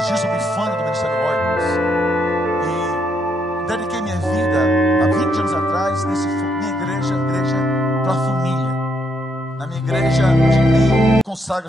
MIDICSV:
0, 0, Header, 1, 13, 480
1, 0, Start_track
1, 0, Key_signature, 0, "major"
1, 0, Tempo, 892857
1, 840, Time_signature, 3, 2, 24, 8
1, 2272, Tempo, 914634
1, 3232, Tempo, 964630
1, 5152, Tempo, 993377
1, 5780, End_track
2, 0, Start_track
2, 0, Title_t, "Flute"
2, 0, Program_c, 0, 73
2, 0, Note_on_c, 0, 81, 51
2, 2157, Note_off_c, 0, 81, 0
2, 2278, Note_on_c, 0, 84, 50
2, 3087, Note_off_c, 0, 84, 0
2, 3232, Note_on_c, 0, 83, 42
2, 3707, Note_on_c, 0, 84, 39
2, 3715, Note_off_c, 0, 83, 0
2, 4985, Note_off_c, 0, 84, 0
2, 5149, Note_on_c, 0, 76, 60
2, 5636, Note_on_c, 0, 81, 68
2, 5643, Note_off_c, 0, 76, 0
2, 5780, Note_off_c, 0, 81, 0
2, 5780, End_track
3, 0, Start_track
3, 0, Title_t, "Violin section"
3, 0, Program_c, 1, 48
3, 5153, Note_on_c, 1, 79, 48
3, 5780, Note_off_c, 1, 79, 0
3, 5780, End_track
4, 0, Start_track
4, 0, Title_t, "Oboe"
4, 0, Program_c, 2, 68
4, 0, Note_on_c, 2, 76, 52
4, 817, Note_off_c, 2, 76, 0
4, 840, Note_on_c, 2, 74, 50
4, 2181, Note_off_c, 2, 74, 0
4, 2272, Note_on_c, 2, 81, 44
4, 2743, Note_on_c, 2, 76, 40
4, 2751, Note_off_c, 2, 81, 0
4, 3083, Note_off_c, 2, 76, 0
4, 3235, Note_on_c, 2, 77, 39
4, 3708, Note_on_c, 2, 76, 39
4, 3716, Note_off_c, 2, 77, 0
4, 4986, Note_off_c, 2, 76, 0
4, 5152, Note_on_c, 2, 84, 48
4, 5229, Note_off_c, 2, 84, 0
4, 5391, Note_on_c, 2, 84, 41
4, 5469, Note_off_c, 2, 84, 0
4, 5637, Note_on_c, 2, 84, 46
4, 5714, Note_off_c, 2, 84, 0
4, 5780, End_track
5, 0, Start_track
5, 0, Title_t, "Violin section"
5, 0, Program_c, 3, 48
5, 5638, Note_on_c, 3, 76, 55
5, 5780, Note_off_c, 3, 76, 0
5, 5780, End_track
6, 0, Start_track
6, 0, Title_t, "Clarinet"
6, 0, Program_c, 4, 71
6, 39, Note_on_c, 4, 74, 64
6, 244, Note_off_c, 4, 74, 0
6, 359, Note_on_c, 4, 72, 74
6, 842, Note_on_c, 4, 71, 76
6, 850, Note_off_c, 4, 72, 0
6, 1322, Note_on_c, 4, 69, 60
6, 1330, Note_off_c, 4, 71, 0
6, 1799, Note_off_c, 4, 69, 0
6, 2271, Note_on_c, 4, 63, 69
6, 2742, Note_on_c, 4, 67, 69
6, 2750, Note_off_c, 4, 63, 0
6, 3228, Note_on_c, 4, 62, 60
6, 3236, Note_off_c, 4, 67, 0
6, 3704, Note_off_c, 4, 62, 0
6, 3707, Note_on_c, 4, 62, 61
6, 4182, Note_on_c, 4, 60, 43
6, 4189, Note_off_c, 4, 62, 0
6, 4667, Note_off_c, 4, 60, 0
6, 5148, Note_on_c, 4, 79, 48
6, 5226, Note_off_c, 4, 79, 0
6, 5386, Note_on_c, 4, 79, 45
6, 5463, Note_off_c, 4, 79, 0
6, 5631, Note_on_c, 4, 79, 44
6, 5708, Note_off_c, 4, 79, 0
6, 5780, End_track
7, 0, Start_track
7, 0, Title_t, "French horn section"
7, 0, Program_c, 5, 60
7, 5145, Note_on_c, 5, 64, 64
7, 5614, Note_off_c, 5, 64, 0
7, 5632, Note_on_c, 5, 69, 78
7, 5780, Note_off_c, 5, 69, 0
7, 5780, End_track
8, 0, Start_track
8, 0, Title_t, "Harp"
8, 0, Program_c, 6, 46
8, 0, Note_on_c, 6, 45, 45
8, 0, Note_on_c, 6, 57, 39
8, 0, Note_on_c, 6, 64, 36
8, 0, Note_on_c, 6, 69, 34
8, 745, Note_on_c, 6, 41, 44
8, 761, Note_off_c, 6, 57, 0
8, 767, Note_on_c, 6, 57, 38
8, 792, Note_on_c, 6, 62, 36
8, 810, Note_off_c, 6, 69, 0
8, 812, Note_off_c, 6, 45, 0
8, 816, Note_on_c, 6, 69, 38
8, 835, Note_off_c, 6, 64, 0
8, 2178, Note_on_c, 6, 42, 42
8, 2201, Note_on_c, 6, 60, 37
8, 2225, Note_on_c, 6, 66, 34
8, 2244, Note_off_c, 6, 69, 0
8, 2245, Note_off_c, 6, 41, 0
8, 2250, Note_on_c, 6, 69, 33
8, 2269, Note_off_c, 6, 62, 0
8, 2652, Note_on_c, 6, 43, 42
8, 2669, Note_off_c, 6, 60, 0
8, 2676, Note_on_c, 6, 60, 33
8, 2700, Note_on_c, 6, 64, 32
8, 2719, Note_off_c, 6, 42, 0
8, 2723, Note_on_c, 6, 67, 34
8, 2730, Note_off_c, 6, 57, 0
8, 2742, Note_off_c, 6, 66, 0
8, 2754, Note_off_c, 6, 69, 0
8, 3134, Note_off_c, 6, 43, 0
8, 3140, Note_on_c, 6, 43, 36
8, 3163, Note_on_c, 6, 59, 28
8, 3188, Note_on_c, 6, 65, 30
8, 3205, Note_off_c, 6, 67, 0
8, 3211, Note_on_c, 6, 67, 30
8, 3218, Note_off_c, 6, 60, 0
8, 3230, Note_off_c, 6, 64, 0
8, 3619, Note_on_c, 6, 48, 35
8, 3643, Note_on_c, 6, 60, 29
8, 3665, Note_on_c, 6, 64, 29
8, 3681, Note_off_c, 6, 67, 0
8, 3682, Note_off_c, 6, 43, 0
8, 3687, Note_on_c, 6, 67, 31
8, 3693, Note_off_c, 6, 59, 0
8, 3705, Note_off_c, 6, 65, 0
8, 5059, Note_off_c, 6, 48, 0
8, 5065, Note_on_c, 6, 48, 44
8, 5082, Note_off_c, 6, 60, 0
8, 5088, Note_on_c, 6, 60, 36
8, 5104, Note_off_c, 6, 64, 0
8, 5110, Note_on_c, 6, 64, 36
8, 5127, Note_off_c, 6, 67, 0
8, 5133, Note_on_c, 6, 67, 38
8, 5780, Note_off_c, 6, 48, 0
8, 5780, Note_off_c, 6, 60, 0
8, 5780, Note_off_c, 6, 64, 0
8, 5780, Note_off_c, 6, 67, 0
8, 5780, End_track
9, 0, Start_track
9, 0, Title_t, "Viola section"
9, 0, Program_c, 7, 48
9, 5152, Note_on_c, 7, 60, 42
9, 5154, Note_on_c, 7, 55, 53
9, 5263, Note_off_c, 7, 55, 0
9, 5265, Note_off_c, 7, 60, 0
9, 5270, Note_on_c, 7, 60, 46
9, 5392, Note_on_c, 7, 64, 47
9, 5393, Note_off_c, 7, 60, 0
9, 5516, Note_off_c, 7, 64, 0
9, 5516, Note_on_c, 7, 67, 44
9, 5632, Note_on_c, 7, 64, 51
9, 5636, Note_off_c, 7, 67, 0
9, 5750, Note_on_c, 7, 60, 43
9, 5751, Note_off_c, 7, 64, 0
9, 5780, Note_off_c, 7, 60, 0
9, 5780, End_track
10, 0, Start_track
10, 0, Title_t, "Cello section"
10, 0, Program_c, 8, 48
10, 5153, Note_on_c, 8, 52, 51
10, 5617, Note_off_c, 8, 52, 0
10, 5635, Note_on_c, 8, 57, 58
10, 5780, Note_off_c, 8, 57, 0
10, 5780, End_track
11, 0, Start_track
11, 0, Title_t, "Bassoon"
11, 0, Program_c, 10, 70
11, 0, Note_on_c, 10, 57, 58
11, 818, Note_off_c, 10, 57, 0
11, 839, Note_on_c, 10, 53, 55
11, 2180, Note_off_c, 10, 53, 0
11, 2271, Note_on_c, 10, 54, 51
11, 2737, Note_on_c, 10, 55, 53
11, 2745, Note_off_c, 10, 54, 0
11, 3558, Note_off_c, 10, 55, 0
11, 3702, Note_on_c, 10, 48, 48
11, 4963, Note_off_c, 10, 48, 0
11, 5149, Note_on_c, 10, 48, 46
11, 5227, Note_off_c, 10, 48, 0
11, 5391, Note_on_c, 10, 48, 40
11, 5468, Note_off_c, 10, 48, 0
11, 5634, Note_on_c, 10, 48, 43
11, 5711, Note_off_c, 10, 48, 0
11, 5780, End_track
12, 0, Start_track
12, 0, Title_t, "Double bass section"
12, 0, Program_c, 11, 48
12, 5153, Note_on_c, 11, 36, 57
12, 5780, Note_off_c, 11, 36, 0
12, 5780, End_track
13, 0, Start_track
13, 0, Title_t, "Tuba"
13, 0, Program_c, 12, 58
13, 5148, Note_on_c, 12, 36, 47
13, 5780, Note_off_c, 12, 36, 0
13, 5780, End_track
0, 0, End_of_file